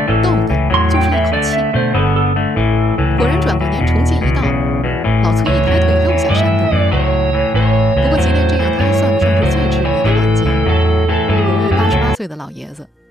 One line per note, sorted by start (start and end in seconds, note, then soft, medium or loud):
0.08 0.42 A1 medium
0.08 0.45 A2 medium
0.08 0.45 E3 medium
0.08 0.49 A4 loud
0.50 0.66 C#2 loud
0.50 0.68 A2 medium
0.50 0.68 E3 medium
0.70 1.33 E2 medium
0.70 1.07 A2 medium
0.70 1.08 F#3 loud
0.74 0.92 C6 loud
0.95 1.13 G5 loud
1.11 1.30 A2 medium
1.11 1.30 E3 medium
1.11 1.33 E5 medium
1.32 1.66 D2 loud
1.32 1.70 D3 medium
1.32 1.70 A3 medium
1.32 1.53 D5 loud
1.53 1.73 E5 loud
1.73 1.91 B2 medium
1.73 1.92 D3 medium
1.73 1.92 A3 medium
1.73 1.95 C5 medium
1.94 2.45 G1 medium
1.94 2.32 D3 medium
1.94 2.32 B3 loud
1.94 2.15 A4 medium
2.16 3.36 A4 loud
2.36 2.55 D3 medium
2.36 2.55 A3 medium
2.56 2.90 A1 medium
2.56 2.94 A2 medium
2.56 2.94 E3 loud
2.98 3.15 C#2 loud
2.98 3.17 A2 medium
2.98 3.17 E3 medium
3.18 3.83 D2 medium
3.18 3.56 A2 medium
3.18 3.56 F#3 medium
3.61 3.79 A2 medium
3.61 3.79 E3 medium
3.80 4.15 E1 loud
3.80 4.18 E2 medium
3.80 4.18 B2 loud
4.21 4.40 C#2 loud
4.21 4.41 E2 medium
4.21 4.41 B2 medium
4.42 4.95 B1 medium
4.42 4.80 E2 medium
4.42 4.81 C#3 medium
4.84 5.03 E2 medium
4.84 5.03 B2 medium
5.04 5.40 A1 medium
5.04 5.42 A2 medium
5.04 5.43 E3 loud
5.46 5.65 C#2 medium
5.46 5.65 A2 medium
5.46 5.65 E3 medium
5.46 6.33 C#5 loud
5.67 6.19 E2 medium
5.67 6.05 A2 medium
5.67 6.05 F#3 loud
6.09 6.28 A2 medium
6.09 6.28 E3 medium
6.30 6.64 G2 medium
6.30 6.67 A2 medium
6.30 6.68 E3 medium
6.30 6.75 E5 loud
6.72 6.89 F#2 medium
6.72 6.90 A2 medium
6.72 6.91 E3 medium
6.72 6.88 D5 loud
6.91 7.43 C#2 medium
6.91 7.29 A2 medium
6.91 7.30 F#3 medium
6.91 7.51 C#5 loud
7.33 7.52 A2 medium
7.33 7.53 E3 medium
7.54 7.88 A1 medium
7.54 7.92 A2 medium
7.54 7.93 E3 medium
7.54 8.17 C#5 loud
7.96 8.13 C#2 medium
7.96 8.15 A2 medium
7.96 8.15 E3 medium
8.17 8.68 E2 medium
8.17 8.55 A2 medium
8.17 8.55 F#3 loud
8.17 8.80 C5 medium
8.59 8.78 A2 medium
8.59 8.78 E3 medium
8.79 9.13 G2 medium
8.79 9.17 A2 medium
8.79 9.17 E3 medium
8.79 9.38 C#5 medium
9.21 9.38 F#2 medium
9.21 9.40 A2 medium
9.21 9.40 E3 medium
9.42 9.93 C#2 medium
9.42 9.80 A2 medium
9.42 9.80 F#3 medium
9.42 9.81 C5 loud
9.84 10.02 A2 medium
9.84 10.03 E3 medium
9.84 10.06 C#5 medium
10.04 10.38 A1 medium
10.04 10.42 A2 medium
10.04 10.42 E3 medium
10.04 10.68 A4 medium
10.45 10.62 C#2 medium
10.45 10.64 A2 medium
10.45 10.65 E3 medium
10.66 11.17 E2 medium
10.66 11.04 A2 medium
10.66 11.04 F#3 medium
10.66 11.09 A4 medium
11.09 11.27 A2 medium
11.09 11.27 E3 medium
11.09 11.30 A4 medium
11.28 11.63 G2 medium
11.28 11.66 A2 medium
11.28 11.66 E3 loud
11.28 11.72 G4 medium
11.71 11.87 F#2 loud
11.71 11.89 A2 medium
11.71 11.89 E3 medium
11.71 12.15 A4 medium
11.91 12.15 C#2 medium
11.91 12.15 A2 medium
11.91 12.15 F#3 medium